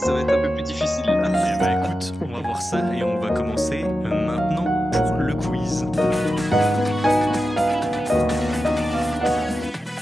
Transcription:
0.02 1.57 D#2 medium
0.02 0.78 F#4 medium
0.02 0.30 C5 medium
0.28 0.83 C#5 loud
0.81 1.06 D#5 medium
1.08 1.59 F#3 soft
1.08 1.59 C#4 soft
1.08 1.60 D#4 soft
1.08 1.32 D#5 medium
1.34 1.61 F5 medium
1.60 3.26 F#2 medium
1.60 2.98 A#4 medium
1.60 2.97 F#5 medium
2.44 2.71 G#5 medium
2.72 3.28 F#3 soft
2.72 3.28 A#3 soft
2.72 3.28 F4 soft
2.72 2.99 F5 medium
3.01 3.27 C5 medium
3.29 4.88 D#2 soft
3.29 4.08 F#4 soft
3.29 4.08 A#4 soft
3.29 3.55 D#5 medium
3.57 4.10 D#3 soft
3.57 3.81 C#5 medium
3.83 4.36 F#3 soft
3.83 4.12 C#5 medium
4.11 4.63 D#3 soft
4.11 4.39 D#5 medium
4.38 5.41 F#3 soft
4.38 4.66 F5 medium
4.65 5.17 D#3 soft
4.65 4.91 F#5 medium
4.92 6.47 A#1 medium
4.92 5.95 A#4 medium
4.92 5.95 C#5 medium
4.92 5.95 F#5 medium
5.19 5.69 D#3 soft
5.44 5.96 F#3 medium
5.71 6.23 D#3 medium
5.98 6.50 F#3 soft
5.98 6.48 F#4 medium
5.98 6.48 A#4 medium
5.98 6.51 D#5 medium
6.25 6.51 D#3 medium
6.52 8.08 G#2 medium
6.52 7.04 B4 medium
6.52 7.05 D#5 medium
6.52 7.06 F#5 medium
6.78 7.29 B3 medium
7.04 7.56 D#4 medium
7.04 7.57 B4 medium
7.04 7.82 D#5 medium
7.04 7.54 G#5 loud
7.30 7.83 B3 medium
7.56 8.63 D#4 soft
7.56 8.10 B4 medium
7.56 8.13 F5 medium
7.85 8.38 B3 soft
8.10 9.73 D#2 medium
8.10 8.90 F#4 medium
8.10 8.90 B4 medium
8.10 8.63 D#5 medium
8.39 8.92 B3 soft
8.65 9.21 D#4 soft
8.65 8.94 D#5 medium
8.94 9.49 B3 soft
8.94 9.20 F5 medium
9.21 9.73 D#4 soft
9.21 9.73 B4 medium
9.21 9.73 D#5 medium
9.21 9.73 F#5 medium
9.51 9.73 B3 soft

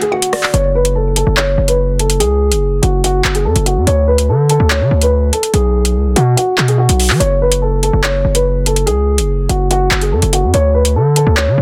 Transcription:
0.00 0.51 D3 medium
0.00 0.52 A3 medium
0.00 0.51 B3 medium
0.00 0.10 G#4 medium
0.00 closed hi-hat medium
0.12 0.51 F#4 medium
0.12 0.32 F#5 medium
0.22 closed hi-hat medium
0.33 0.53 D5 medium
0.33 cross-stick medium
0.33 open hi-hat medium
0.43 clap medium
0.53 1.24 F#1 loud
0.53 0.70 C#5 loud
0.53 closed hi-hat medium
0.75 0.92 B4 medium
0.85 closed hi-hat medium
0.95 1.12 A4 medium
1.16 1.33 A4 medium
1.16 closed hi-hat medium
1.27 1.57 F#1 loud
1.37 1.66 C#5 medium
1.37 clap loud
1.58 2.22 F#1 loud
1.68 1.98 B4 medium
1.68 closed hi-hat medium
1.99 2.16 A4 medium
1.99 closed hi-hat medium
2.10 closed hi-hat medium
2.20 2.53 C#2 loud
2.20 2.79 G#4 loud
2.20 closed hi-hat medium
2.51 2.81 F#1 loud
2.51 closed hi-hat medium
2.82 3.23 F#1 loud
2.82 2.99 F#4 medium
2.82 closed hi-hat medium
3.04 3.33 F#4 loud
3.04 closed hi-hat medium
3.25 3.47 F#1 loud
3.25 clap loud
3.35 3.43 G#4 medium
3.35 closed hi-hat medium
3.45 3.55 F#2 loud
3.45 3.62 A4 medium
3.56 3.78 F#1 loud
3.56 closed hi-hat medium
3.66 3.83 F#4 medium
3.66 closed hi-hat medium
3.77 3.86 F#2 loud
3.87 4.30 D2 loud
3.87 4.04 C#5 loud
3.87 closed hi-hat medium
4.08 4.24 B4 medium
4.18 closed hi-hat medium
4.29 4.58 D3 loud
4.29 4.46 A4 medium
4.50 4.67 A4 medium
4.50 closed hi-hat medium
4.60 4.82 D2 loud
4.70 5.00 C#5 medium
4.70 clap loud
4.81 4.91 D3 loud
4.91 5.31 D2 loud
5.01 5.32 B4 medium
5.01 closed hi-hat medium
5.33 5.49 A4 medium
5.33 closed hi-hat medium
5.43 closed hi-hat medium
5.54 5.97 B1 loud
5.54 6.12 G#4 loud
5.54 closed hi-hat medium
5.85 closed hi-hat medium
5.95 6.07 C#2 loud
6.06 6.16 B1 loud
6.16 6.36 B2 loud
6.16 6.33 F#4 medium
6.16 closed hi-hat medium
6.37 6.66 F#4 medium
6.37 closed hi-hat medium
6.58 6.88 B2 loud
6.58 clap loud
6.68 6.77 G#4 medium
6.68 closed hi-hat medium
6.78 7.18 F#4 medium
6.89 7.12 B1 loud
6.89 closed hi-hat medium
7.00 open hi-hat medium
7.10 7.20 F#3 loud
7.10 clap medium
7.20 7.90 F#1 loud
7.20 7.37 C#5 loud
7.20 closed hi-hat medium
7.42 7.58 B4 medium
7.52 closed hi-hat medium
7.62 7.79 A4 medium
7.83 8.00 A4 medium
7.83 closed hi-hat medium
7.93 8.23 F#1 loud
8.03 8.33 C#5 medium
8.03 clap loud
8.25 8.88 F#1 loud
8.35 8.64 B4 medium
8.35 closed hi-hat medium
8.66 8.83 A4 medium
8.66 closed hi-hat medium
8.76 closed hi-hat medium
8.87 9.20 C#2 loud
8.87 9.46 G#4 loud
8.87 closed hi-hat medium
9.18 9.48 F#1 loud
9.18 closed hi-hat medium
9.49 9.90 F#1 loud
9.49 9.66 F#4 medium
9.49 closed hi-hat medium
9.71 10.00 F#4 loud
9.71 closed hi-hat medium
9.91 10.13 F#1 loud
9.91 clap loud
10.01 10.10 G#4 medium
10.01 closed hi-hat medium
10.12 10.22 F#2 loud
10.12 10.29 A4 medium
10.22 10.45 F#1 loud
10.22 closed hi-hat medium
10.33 10.50 F#4 medium
10.33 closed hi-hat medium
10.43 10.53 F#2 loud
10.54 10.97 D2 loud
10.54 10.71 C#5 loud
10.54 closed hi-hat medium
10.74 10.91 B4 medium
10.85 closed hi-hat medium
10.95 11.25 D3 loud
10.95 11.12 A4 medium
11.16 11.33 A4 medium
11.16 closed hi-hat medium
11.27 11.49 D2 loud
11.37 11.61 C#5 medium
11.37 clap loud
11.47 11.57 D3 loud
11.58 11.61 D2 loud

